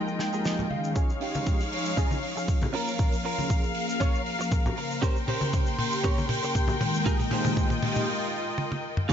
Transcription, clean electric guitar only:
0.19 G5, muted clean electric guitar stroke
0.32 D#4 F4 G4 G#4 A#4
0.45 D#5
0.70 F5
0.95 C#4 D#4 F4 G#4
1.20 C#4 D#4 F4 G4
1.97 C#4 D#4 F4 G#4
2.36 muted clean electric guitar stroke
2.48 muted clean electric guitar stroke
2.73 C#4 F4 A#4
3.24 C#4 F4 A#4
4.00 C#4 F4 C#5
4.39 muted clean electric guitar stroke
4.51 muted clean electric guitar stroke
4.76 muted clean electric guitar stroke
5.02 C#4 G4 A#4 C5
5.27 C#4 G4 A#4 C5
6.04 C#4 G4 A#4 C#5
6.43 muted clean electric guitar stroke
6.55 muted clean electric guitar stroke
6.80 muted clean electric guitar stroke
7.06 D#4 F4 G4 G#4 A#4
7.31 D#4 F4 G4 G#4 C5
9.09 D#4 F4

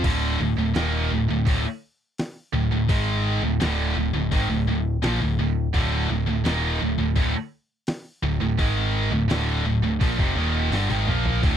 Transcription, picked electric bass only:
0.04 D1
0.40 D1
0.57 D1
0.75 D#1
1.11 D1
1.29 D1
1.47 D1
2.54 D1
2.72 D1
2.89 G#1
3.43 D1
3.61 D1
3.96 D1
4.13 D1
4.32 G#1
4.50 D1
4.68 D1
5.03 A#1
5.21 D1
5.39 D1
5.74 D1
6.10 D1
6.28 D1
6.45 D#1
6.82 D1
6.98 D1
7.16 D1
8.23 D1
8.40 D1
8.59 G#1
9.12 D1
9.29 D1
9.64 D1
9.83 D1
10.01 A#1
10.19 F1
10.37 D#1
10.72 G1
10.90 G#1
11.08 A#1
11.43 D1

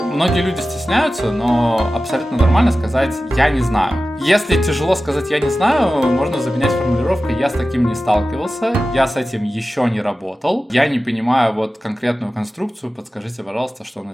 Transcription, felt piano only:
0.00 F4
0.28 G4
0.88 F4
1.18 G4
1.49 D#4
1.79 F4
2.10 D#4
2.39 F4
3.00 D#4
3.31 G4
3.61 F4
3.91 D#4
4.21 F4
4.51 G#4
5.11 G4
5.42 G#4
5.72 D#4
6.03 F4
6.32 D#4
6.63 F4
7.23 D#4
7.53 G4
7.84 F4
8.14 D#4
8.44 F4
8.75 F4

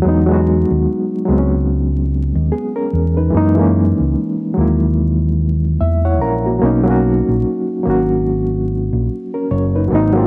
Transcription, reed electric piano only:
0.02 F#3 G#3
0.07 B3 D#4
0.26 F#3 G#3
0.31 B3 F#4
1.25 F#3 G#3
1.30 B3 C4
1.39 C#4
2.52 B3 G#4
2.76 C#4 A#4
3.17 D#4 B4
3.30 E3 G#3
3.35 A#3 D#4
3.55 E3 G#3
3.59 A#3 C#4
4.54 F#3 G#3
4.58 A#3 E4
5.81 E5
6.05 E4 C#5 F#5
6.22 C#4 A#4 A#5
6.46 A#3 F#4
6.59 F#3 A#3
6.63 C#4 D#4
6.84 F#3 A#3
6.88 C#4 F#4
7.83 F#3 A#3
7.88 C#4 F#4
9.34 C#4 A#4
9.51 C#5
9.75 D#4 B4
9.88 F#3 A#3
9.93 C4 D#4
10.13 F#3 A#3
10.17 C4 F4

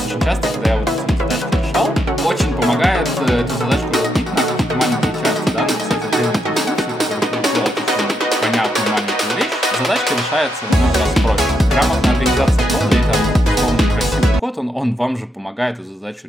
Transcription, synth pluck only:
Already playing: G#4 B4 D#5 G#5
0.21 E4 B4 C#5 E5
0.43 D#4 G#4 B4 D#5
0.87 E4 B4 C#5 E5
1.20 E4 B4 C#5 E5
1.53 E4 B4 C#5 E5
1.75 D#4 F#4 A4 D#5
2.07 F#4 A4 C#5 F#5
2.40 F#4 A4 C#5 F#5
2.62 E4 A4 C#5 E5
2.95 D#4 F#4 A4 D#5
3.28 C#4 F#4 A4 C#5
3.72 F#4 A4 D#5 F#5
3.94 D#4 F#4 A4 D#5
4.37 F#4 A4 D#5 F#5
4.70 F#4 A4 D#5 F#5
5.03 F#4 A4 D#5 F#5
5.25 D#4 F#4 A4 D#5
5.58 G#4 A4 D#5 G#5
5.91 G#4 A4 D#5 G#5
6.12 F#4 A4 D#5 F#5
6.45 D#4 F#4 A4 D#5
6.78 F#4 A4 D#5 F#5
7.22 D#4 F#4 B4 D#5
7.44 C#4 D#4 F#4 C#5
7.88 D#4 F#4 B4 D#5
8.20 D#4 F#4 B4 D#5
8.53 D#4 F#4 B4 D#5
8.75 C#4 D#4 F#4 C#5
9.08 D#4 F#4 B4 D#5
9.41 E4 F#4 B4 E5
9.63 D#4 F#4 B4 D#5
9.96 B3 D#4 F#4 B4
10.72 G#4 C#5 E5 G#5
10.94 F#4 B4 C#5 F#5
11.38 G#4 C#5 E5 G#5
11.71 G#4 C#5 E5 G#5
12.04 G#4 C#5 E5 G#5
12.26 F#4 B4 D#5 F#5
12.59 G#4 B4 D#5 G#5
12.91 A4 B4 D#5 A5
13.13 G#4 B4 D#5 G#5
13.46 D#4 G#4 B4 D#5
13.79 G#4 B4 D#5 G#5
14.23 E4 B4 C#5 E5

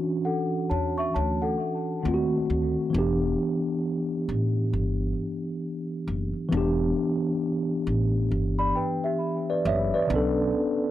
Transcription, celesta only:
0.25 A4 F#5
0.70 C#5 A5
0.98 E5 C#6
1.14 C#5 A5
1.42 A4 F#5
8.59 D5 B5
8.75 B4 G5
9.04 G4 E5

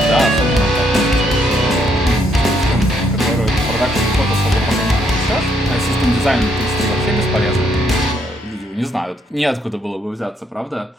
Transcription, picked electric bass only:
0.00 A1
0.20 D2
0.38 A#1
0.57 B0
0.76 B0
0.94 A1
1.32 B0
1.51 B0
1.69 B0
2.07 B0
2.15 B0
2.35 F#1
2.63 B0
2.73 B0
2.82 B0
2.92 D1
3.01 B0
3.21 E1
3.31 B0
3.48 B0
3.57 D1
3.96 B0
4.15 G1
4.53 A1
4.62 E1
4.72 A1
4.91 G1
5.00 B0
5.09 B0
7.90 B0

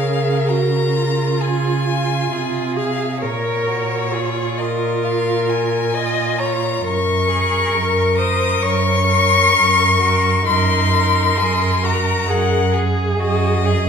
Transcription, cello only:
Already playing: C#3
2.32 C3
3.23 A#2
6.84 F#2
7.72 F#2
8.62 F#2
9.54 F#2
10.46 F#2
11.38 F#2
12.28 F#2
13.20 F#2

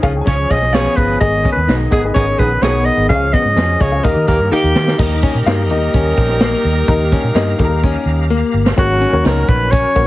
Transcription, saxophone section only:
0.02 F3 C#4 G#4
0.27 F3 C#4 G#4
0.49 F3 C#4 G#4
0.73 F3 C#4 G#4
1.91 D#3 B3 G#4
2.15 D#3 B3 G#4
2.39 D#3 B3 G#4
2.64 D#3 B3 G#4
3.81 F3 C#4 G#4
4.04 D#3 A#3 G4
4.28 D#3 A#3 G4
4.52 D#3 A#3 G4
4.99 G3 D#4 A#4

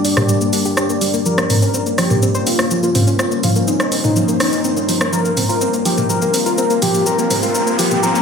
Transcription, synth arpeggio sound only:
0.05 D4
0.17 A#3
0.29 G3
0.41 A#3
0.53 D4
0.65 G4
0.77 D4
0.90 A#3
1.01 G3
1.14 A#3
1.26 F3
1.38 A#3
1.50 C4
1.62 C#4
1.74 C4
1.86 A#3
1.98 F3
2.11 A#3
2.23 C4
2.35 C5
2.47 C4
2.59 A#3
2.71 F3
2.83 A#3
2.95 C4
3.07 C#4
3.19 C4
3.32 A#3
3.44 F3
3.56 A#3
3.68 C4
3.80 C#4
3.92 C4
4.04 A#3
4.16 F3
4.28 A#3
4.40 C4
4.53 C#4
4.64 C4
4.77 A#3
4.89 F3
5.01 A#3
5.13 F3
5.25 A#3
5.37 C4
5.49 F4
5.61 C4
5.73 A#3
5.85 F3
5.98 A#3
6.10 F3
6.22 A#3
6.34 C4
6.46 F4
6.58 C4
6.70 A#3
6.82 F3
6.94 A#3
7.06 F3
7.19 A#3
7.30 C4
7.43 F4
7.55 C4
7.67 A#3
7.79 F3
7.91 A#3
8.03 F3
8.15 A#3

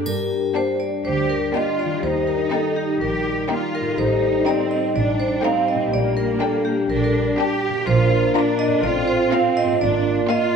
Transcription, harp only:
Already playing: G2 D4 G4
0.02 A#4
1.85 D#3
1.89 D#4
1.94 G4
1.98 A#4
3.81 A2
3.85 D#4
3.90 G4
3.94 A4
5.75 A#2
5.79 D4
5.84 G4
5.88 D5
7.69 A#2
7.74 D4
7.78 A#4
7.83 D5
8.67 A2
8.71 C4
8.75 F4
8.80 F5
9.63 G#2
9.68 A#3
9.72 F4
9.77 F5

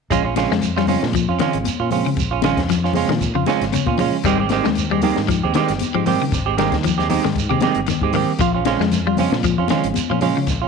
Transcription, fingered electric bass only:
0.11 A#1
0.51 F2
1.03 A#2
1.28 F2
1.54 G#1
1.80 A#2
2.17 A#1
2.57 F2
3.09 A#2
3.35 F2
3.61 G#1
3.87 A#2
4.24 G#1
4.66 D#2
5.17 G#2
5.44 D#2
5.70 G1
5.95 G#2
6.32 G#1
6.72 D#2
7.25 G#2
7.51 D#2
7.76 G1
8.01 G#2
8.39 A#1
8.79 F2
9.32 A#2
9.58 F2
9.84 G#1
10.10 A#2
10.48 A#1

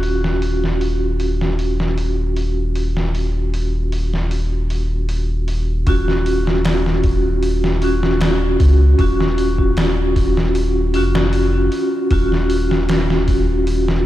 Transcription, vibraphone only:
Already playing: C#4 F4 F#4
5.87 C#4 F4 F#4
7.82 C#4 F4 F#4
8.99 C#4 F4 F#4
10.94 C#4 F4 F#4
12.11 C#4 F4 F#4

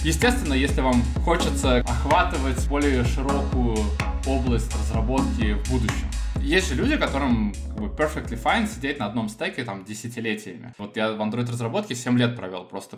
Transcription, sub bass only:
0.00 C#2
0.22 C#2
0.45 C#2
0.93 C#2
1.40 C#2
1.87 C#2
2.11 C#2
2.34 C#2
2.82 C#2
3.29 C#2
3.76 C#2
4.00 C#2
4.23 C#2
4.71 C#2
5.18 C#2
5.65 C#2
5.89 C#2
6.12 G#1
6.60 C#2
7.07 C#2
7.54 C#2
7.78 C#2
8.01 C#2
8.49 C#2
8.96 C#2
9.43 C#2
9.67 C#2
9.90 C#2

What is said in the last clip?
Естественно, если вам хочется охватывать более широкую область разработки в будущем. Есть же люди, которым как бы perfectly fine сидеть на одном стеке там десятилетиями. Вот я в Android разработке 7 лет провел просто.